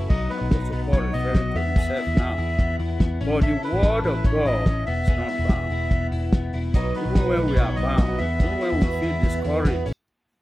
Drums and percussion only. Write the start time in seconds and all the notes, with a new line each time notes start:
0.10 kick, crash
0.31 open hi-hat
0.51 kick, snare, hi-hat pedal, ride
0.73 open hi-hat
0.93 kick, hi-hat pedal, ride
1.14 open hi-hat
1.35 kick, snare, hi-hat pedal, ride
1.56 open hi-hat
1.76 kick, hi-hat pedal, ride
1.97 open hi-hat
2.17 kick, snare, hi-hat pedal, ride
2.38 open hi-hat
2.59 kick, hi-hat pedal, ride
2.79 open hi-hat
3.00 kick, snare, hi-hat pedal, ride
3.21 open hi-hat
3.42 kick, hi-hat pedal, ride
3.63 open hi-hat
3.83 kick, snare, hi-hat pedal, ride
4.04 open hi-hat
4.24 kick, hi-hat pedal, ride
4.46 open hi-hat
4.66 kick, snare, hi-hat pedal, ride
4.87 open hi-hat
5.08 kick, hi-hat pedal, ride
5.29 open hi-hat
5.49 kick, snare, hi-hat pedal, ride
5.70 open hi-hat
5.91 kick, hi-hat pedal, ride
6.12 open hi-hat
6.32 kick, snare, hi-hat pedal, ride
6.53 open hi-hat
6.74 kick, hi-hat pedal, ride
6.95 open hi-hat
7.15 kick, snare, hi-hat pedal, ride
7.36 open hi-hat
7.57 kick, hi-hat pedal, ride
7.77 open hi-hat
7.98 kick, snare, hi-hat pedal, ride
8.19 open hi-hat
8.40 kick, hi-hat pedal, ride
8.61 open hi-hat
8.82 kick, snare, hi-hat pedal, ride
9.03 open hi-hat
9.23 kick, hi-hat pedal, ride
9.44 open hi-hat
9.65 kick, snare, hi-hat pedal, ride
9.86 open hi-hat